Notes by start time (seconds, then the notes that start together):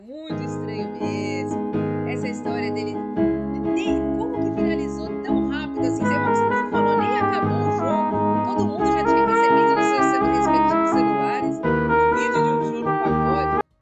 0.29 G#2 D#3 G#3 B3 D#4 G#4
0.78 G#3 B3 D#4 G#4
1.00 G#2 D#3 G#3 B3 D#4 G#4
1.51 G#3 B3 D#4 G#4
1.73 G#2 D#3 G#3 B3 D#4 G#4
2.22 G#3 B3 D#4 G#4
2.45 G#2 D#3 G#3 B3 D#4 G#4
2.93 G#3 B3 D#4 G#4
3.16 C#2 C#3 G#3 C#4 E4 G#4
3.63 G#3 C#4 E4 G#4
3.85 C#2 C#3 G#3 C#4 E4 G#4
4.34 G#1 C#4 E4 G#4
4.56 C#2 C#3 G#3 C#4 E4 G#4
5.05 G#3 C#4 E4 G#4
5.28 C#2 C#3 G#3 C#4 E4 G#4
5.76 A1 C#4 E4 G#4
5.99 G#1 G#2 D#3 G#3 B3 D#4 G#4 B4
6.26 G#3 B3 D#4 G#4 A#4
6.48 G#3 B3 D#4 G#4 B4
6.71 G#2 D#3 G#3 B3 D#4 G#4 A#4
6.96 G#3 B3 D#4 G#4
7.20 G#2 G#3 B3 D#4 G4 G#4
7.42 G#1 G#2 D#3 G#3 B3 D#4 G#4
7.46 G#4
7.66 G#3 B3 D#4 G#4
7.79 E4
7.89 G#3 B3 D#4 G#4
8.11 G#2 D#3 G#3 B3 D#4 G#4
8.33 G#3 B3 D#4 G#4
8.56 G#2 G#3 B3 D#4 G#4
8.78 C#2 C#3 G#3 C#4 E4 G#4
9.05 C#4 E4 G#4 A#4
9.26 G#3 C#4 E4 G#4 A#4
9.49 C#3 G#3 C#4 E4 G#4
9.73 G#3 C#4 E4 G#4
9.96 C#3 C#4 E4 G4 G#4
10.20 C#2 C#3 G#3 C#4 E4 G#4
10.46 C#4 D#4 E4 G#4
10.69 G#3 C#4 E4 G#4
10.91 C#3 G#3 C#4 E4 G#4
11.14 G#3 C#4 E4 G#4
11.40 C#3 C#4 E4 G#4
11.63 D#2 D#3 A#3 D#4 G4 A#4 B4
11.89 D#4 G4 A#4
12.11 A#3 D#4 G4 A#4 B4
12.34 D#3 A#3 D#4 G4 A#4
12.60 A#3 D#4 G4 A#4
12.81 D#4 G4 A#4
12.85 D#3 G4
13.04 D#3 A#3 D#4 G4 A#4
13.08 D#2 G4
13.29 D#4 G4 A#4
13.52 A#3 D#4 G4 A#4
13.57 G#4